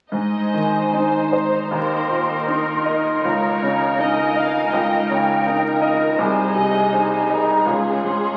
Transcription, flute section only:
0.11 G#5
1.34 A#5
1.72 C6
3.23 A#5
3.98 G#5
4.72 G5
6.19 G#5
7.30 A#5
7.65 C6

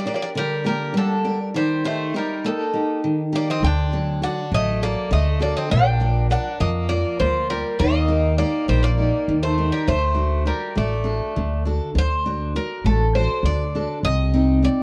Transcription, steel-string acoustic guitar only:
0.06 D4 G4 A#4
0.35 D3
0.64 A#3 D4 G4
0.94 G3
1.24 D4 G4 A#4
1.54 D#3
1.84 D#4 G4
2.14 D#4 G4
2.45 A#3
2.74 D#4 G4
3.04 D#3
3.32 D#4 G4 A#4
3.63 D3
3.92 F#3 D4 A4
4.22 D3 F#4 A4
4.52 F#3
4.82 F#4 A4
5.11 D3
5.39 D4 F#4 A4
5.71 A#3
6.00 F3 A#4 D5
6.30 A#4
6.60 F3
6.89 F4 A#4 D5
7.19 A#3
7.50 F4 A#4 D5
7.80 D#3
8.08 D#4 G4 A#4
8.38 D#4 G4 A#4
8.68 A#3
8.98 D#4 G4 A#4
9.28 D#3
9.58 D#4 G4 A#4
9.88 D3
10.15 D4 F#4
10.46 D4 F#4
10.76 A3
11.04 D4 F#4 A4
11.36 D3
11.65 D4 F#4 A4
11.95 D3
12.26 D4 F#4
12.56 D4 F#4
12.86 A3
13.16 D4 F#4 A4
13.46 D3
13.75 D4 F#4 A4
14.04 C3
14.34 C4 D#4 G4
14.63 C4 D#4 G4

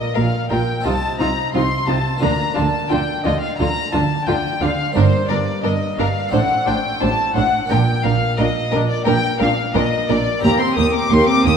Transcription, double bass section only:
0.16 A#1
0.52 A#1
0.86 C2
1.20 C2
1.55 C2
1.90 C2
2.24 D2
2.58 D2
2.92 D2
3.26 D2
3.59 D2
3.94 D2
4.28 D2
4.61 D2
4.96 G1
5.30 G1
5.65 G1
5.98 G1
6.33 A1
6.68 A1
7.02 A1
7.36 A1
7.70 A#1
8.06 A#1
8.39 A#1
8.74 A#1
9.07 A#1
9.42 A#1
9.76 A#1
10.10 A#1
10.44 D#2
10.77 D#2
11.11 D#2
11.45 D#2

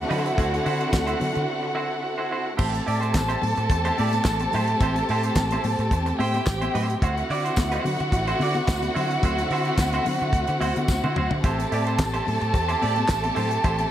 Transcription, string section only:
Already playing: D3 C4 E4 A4
2.58 A3 C4 G4
6.99 D3 C4 E4 F#4
11.43 A3 G4

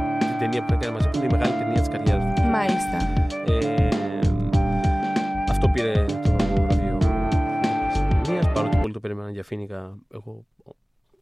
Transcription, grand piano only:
Already playing: A2 D3
1.14 D3
1.43 A2
1.75 D3
2.06 G2
2.37 D3
3.61 D3
3.92 G2
4.22 D3
4.53 G2
4.83 D3
6.08 D3
6.39 G2
6.70 D3
7.01 A2
7.32 D3
8.56 D3

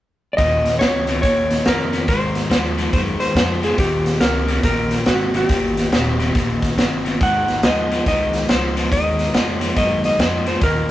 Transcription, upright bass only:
0.38 D#2
0.81 C#2
1.23 D#2
1.67 F2
2.08 G#2
2.50 D#2
2.93 F#2
3.21 muted upright bass stroke
3.34 F2
3.78 D#2
4.20 C#2
4.63 A#1
5.07 G#1
5.49 G1
5.92 D#1
6.35 A#1
6.77 G1
7.21 G#1
7.64 D#2
8.07 C2
8.50 C#2
8.92 D#2
9.34 F2
9.77 F#2
10.19 F2
10.62 D#2

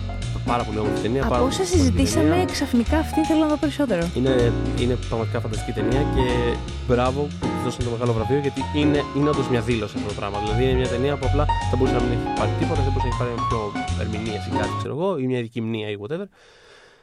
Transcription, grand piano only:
0.09 F5
0.48 F#5
0.84 D#3 G#3 C#4 F#4
1.34 F3 A#3 D#4 G#4
2.12 D#5
2.35 C#3 F#3 C4 F4
2.49 F5
2.90 F#5
3.13 G#5
4.26 D#3 G#3 C#4 F#4
5.18 F5
5.58 F#5
5.78 D#3 G#3 C#4 F#4
5.96 G#5
6.19 A#5
6.28 F3 A#3 D#4 G#4
7.42 F3 A#3 D#4 G#4
8.22 G#5
8.61 A#5
8.81 D#3 G#3 C#4 F#4
9.00 C6
9.22 C#6
9.33 F3 A#3 D#4 G#4
10.34 G#5
10.51 F#5
10.75 A#4
10.85 C#5
11.11 F5
11.23 F#5
11.49 A#5
11.61 G#5
11.85 D#3 G#3 C#4 F#4 F#5
12.01 F5
12.26 G#5
12.37 F#3 C4 F4 A#4 F#5
12.63 G5
12.77 G#5
13.00 A#5
13.12 C6
13.38 C#6
13.51 C6
13.75 F#5
14.16 F5
14.29 F#5
14.51 D#3 G#3 C#4 F#4
14.55 A#5
14.68 C#6

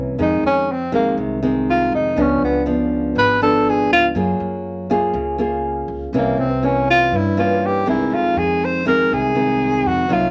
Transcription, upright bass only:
Already playing: C2
0.19 F2
0.43 F2
1.17 C2
1.92 F2
2.16 C#2
2.42 C#2
3.16 G#1
3.90 C#2
4.15 F#2
4.40 F#2
5.13 C#2
5.88 C#2
6.13 C2
6.38 C2
7.12 G2
7.87 C2
8.12 F2
8.36 F2
9.12 C2
9.86 F2
10.10 C2

